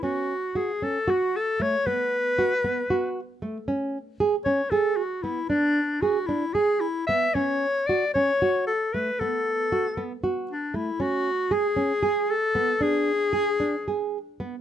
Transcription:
X:1
M:7/8
L:1/8
Q:1/4=115
K:Bdor
V:1 name="Clarinet"
F2 G A F A c | B6 z | z3 c A F E | D2 F E G E e |
c2 d c2 A B | A4 z D E | F2 G3 A2 | G4- G z2 |]
V:2 name="Nylon-string guitar"
C2 F C F2 A, | B,2 F B, F2 A, | C2 G C G2 B, | D2 G D G2 B, |
C2 F C F2 A, | B,2 F B, F2 A, | C2 G C G2 B, | D2 G D G2 B, |]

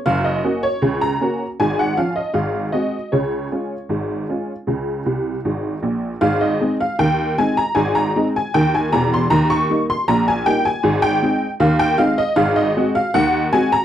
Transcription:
X:1
M:2/4
L:1/16
Q:1/4=78
K:Db
V:1 name="Honky-tonk piano"
f e2 d2 b3 | a g f e f2 e2 | d8- | d6 z2 |
[K:Ab] f e2 f g2 a b | a b2 a g a b c' | b d'2 c' b a g a- | a g3 f g f e |
f e2 f _g2 a b |]
V:2 name="Honky-tonk piano" clef=bass
[G,,,G,,]2 [B,DG]2 [D,,D,]2 [B,DG]2 | [A,,,A,,]2 [F,DF]2 [A,,,A,,]2 [A,CG]2 | [D,,D,]2 [A,DF]2 [A,,,A,,]2 [A,DF]2 | [D,,D,]2 [C,,C,]2 [A,,,A,,]2 [B,,,B,,]2 |
[K:Ab] [A,,,A,,]2 [A,CE]2 [E,,E,]2 [A,CE]2 | [A,,,A,,]2 [A,CE]2 [E,,E,]2 [_F,,,_F,,]2 | [E,,E,]2 [G,B,E]2 [B,,,B,,]2 [G,B,E]2 | [A,,,A,,]2 [A,CE]2 [E,,E,]2 [A,CE]2 |
[A,,,A,,]2 [A,C_G]2 [E,,E,]2 [A,CG]2 |]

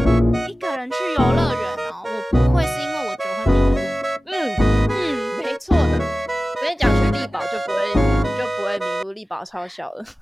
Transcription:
X:1
M:4/4
L:1/8
Q:1/4=106
K:B
V:1 name="Bandoneon"
[ce] [df] [ce] [Bd] [Ac] [Bd] [Ad] [Ac] | [Bd] [df]2 [ce] [Bd] [ce] [ce] [df] | [Bd] [GB]2 [Ac] [Bd] [ce] [Be] [Bd] | [c^e] [ce] [ce] [Bd] [ce] [Bd]2 [Bd] |]
V:2 name="Grand piano" clef=bass
[A,,,A,,E,A,CG] z3 [E,,,E,,E,A,CG] z3 | [B,,,B,,C,F,B,F] z3 [F,,,F,,C,F,B,F] z3 | [G,,,G,,D,A,B,G] z3 [D,,,D,,D,A,B,G] z3 | [G,,,G,,^E,G,CG] z3 [G,,,G,,E,G,CG] z3 |]
V:3 name="Upright bass" clef=bass
A,,, z3 E,,, z3 | B,,, z3 F,,, z3 | G,,, z3 D,, z3 | G,,, z3 G,,, z3 |]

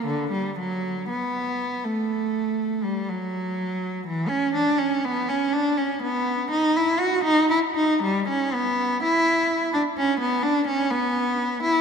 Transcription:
X:1
M:4/4
L:1/16
Q:1/4=61
K:Bm
V:1 name="Cello"
D, G, F,2 B,3 A,4 G, F,4 | E, C D C B, C D C B,2 ^D E F D E D | G, C B,2 E3 D C B, D C B,3 E |]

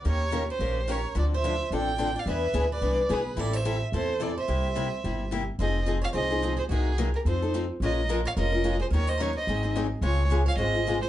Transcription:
X:1
M:4/4
L:1/8
Q:"Swing" 1/4=216
K:C
V:1 name="Violin"
^c3 ^B3 c2 | d e3 g3 f | e3 d3 B2 | d e2 z c2 d e- |
e6 z2 | [K:Fm] e2 z f e3 c | A2 z B c2 z2 | e2 z f e3 c |
d e d e3 z2 | d2 z f e3 c |]
V:2 name="Steel-string acoustic guitar"
^A3 G3 A2 | A c3 d3 d | B3 B3 ^G2 | A c2 z A2 A c- |
c6 z2 | [K:Fm] c2 z d c3 A | _G2 z =G =A2 z2 | B2 z d B3 A |
B c B c3 z2 | A2 z d c3 A |]
V:3 name="Steel-string acoustic guitar"
[^D,^A,^CG^A] z [D,A,CGA] z [D,A,CGA] z [D,A,CGA] z | [D,F,CDA] z [D,F,CDA] z [D,F,CDA] z [D,F,CDA] z | [E,B,D^G] z [E,B,DG] z [E,B,DG] z [E,B,DG] z | [E,G,CEA] z [E,G,CEA] z [E,G,CEA] z [E,G,CEA] z |
[C,G,_B,EG] z [C,G,B,EG] z [C,G,B,EG] z [C,G,B,EG] z | [K:Fm] [F,CEA] z [F,CEA] z [F,CEA] [CEA] [F,CEA] z | [C,_G,B,EB] z [C,G,B,EB] z [F,CE=A] [CEA] [F,CEA] z | [F,A,DFB] z [F,A,DFB] z [F,A,DFB] [DFB] [F,A,DFB] z |
[E,_G,DEB] z [E,G,DEB] z [E,G,CEA] [CEA] [E,G,CEA] z | [D,A,CFA] z [D,A,CFA] z [D,A,CFA] [CFA] [D,A,CFA] z |]
V:4 name="Upright bass" clef=bass
^D,,4 ^A,,,4 | D,,4 A,,,4 | E,,2 D,,2 C,,2 B,,,2 | A,,,4 E,,4 |
C,,4 G,,,4 | [K:Fm] F,,,4 C,,4 | C,,4 F,,4 | B,,,4 F,,,4 |
E,,4 A,,,4 | D,,4 A,,,4 |]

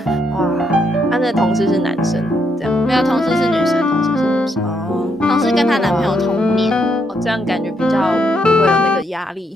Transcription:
X:1
M:4/4
L:1/8
Q:"Swing" 1/4=186
K:Dm
V:1 name="Tenor saxophone"
z8 | z8 | A, C2 E F E2 D- | D C2 z4 z |
D B,2 G, F, G,2 A,- | A, =B,2 z4 z | C E2 G A G2 z |]
V:2 name="Grand piano"
f2 z f g d3 | f2 z6 | z8 | z8 |
z8 | z8 | z8 |]
V:3 name="Grand piano" clef=bass
D,,2 [F,CD] z A,,,2 [F,CD] z | [A,,,A,,]2 [F,CD] z A,,,2 [F,CD] z | D,,2 [F,CD] z A,,,2 [F,CD] z | A,,,2 [G,A,C] z ^G,,2 [^F,^G,^A,^B,^E] z |
[G,,G,]2 [G,B,F] z D,,2 [G,B,F] z | =B,,,2 [A,=B,D] z _B,,,2 [E,_A,_B,D] z | A,,,2 [G,A,C] z [E,,,E,,]2 [G,A,C] z |]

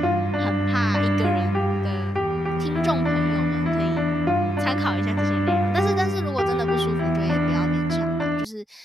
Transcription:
X:1
M:7/8
L:1/8
Q:1/4=99
K:Ephr
V:1 name="Grand piano"
F D2 D F G2 | G G E D2 E D | F D2 D F G2 | G G E D2 E D |]
V:2 name="Cello" clef=bass
G,,6- G,, | E,,6- E,, | G,,6- G,, | E,,6- E,, |]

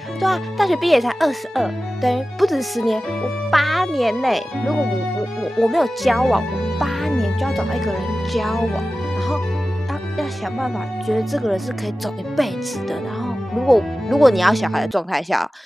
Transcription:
X:1
M:3/4
L:1/16
Q:1/4=121
K:A
V:1 name="Violin"
c'2 a2 b2 g2 a4 | e2 f2 g2 f2 g2 b2 | d'4 c'4 b2 g2 | f6 g2 a2 b2 |
[K:Amix] c'2 a2 b4 a4 | c'2 a2 b4 a2 g2 | b4 a4 g4 | f8- f2 z2 |
A2 c2 B2 G2 A2 G2 | F2 E2 A6 z2 |]
V:2 name="Violin"
c2 A2 B2 G2 A4 | E2 F2 G2 F2 G2 B2 | d4 c4 B2 G2 | F6 G2 A2 B2 |
[K:Amix] c2 A2 B4 A4 | c2 A2 B4 A2 G2 | B4 A4 G4 | F8- F2 z2 |
A2 c2 B2 G2 A2 G2 | F2 E2 A6 z2 |]
V:3 name="Viola"
E2 z8 z2 | E2 z8 z2 | E2 z8 z2 | C2 z8 z2 |
[K:Amix] G, A, G, A, G, A, G, A, F, A, F, A, | G, A, G, A, G, A, G, A, G, A, G, A, | F D F D F D F D G E G E | F D F D F D F D E C E C |
A,2 C2 B,2 G,2 A,2 G,2 | F,2 E,2 A,6 z2 |]
V:4 name="Cello" clef=bass
A,,4 z8 | G,,4 z8 | G,,4 z8 | A,,4 z8 |
[K:Amix] E,,4 E,,4 F,,4 | E,,4 E,,4 E,,4 | F,,4 F,,4 G,,4 | A,,4 A,,4 A,,4 |
A,,2 C,2 B,,2 G,,2 A,,2 G,,2 | F,,2 E,,2 A,,6 z2 |]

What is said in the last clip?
对啊，大学毕业才二十二，等于不止十年，我八年内，如果我我我我没有交往，我八年就要找到一个人交往，然后要要想办法，觉得这个人是可以走一辈子的，然后如果如果你要小孩的状态下，